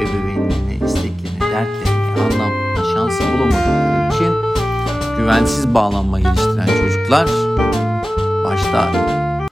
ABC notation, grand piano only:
X:1
M:3/4
L:1/8
Q:"Swing" 1/4=133
K:Fmix
V:1 name="Grand piano"
z [A,CDEG] z [A,CDEG] z2 | z3 [CDFG_A]3 | z2 [A,CDEG] z [A,CDEG] z | z4 z [A,CD_GA] |
z4 z [G,B,DFA] | z3 [G,B,DFA] z2 | z3 [G,B,DFA] z2 |]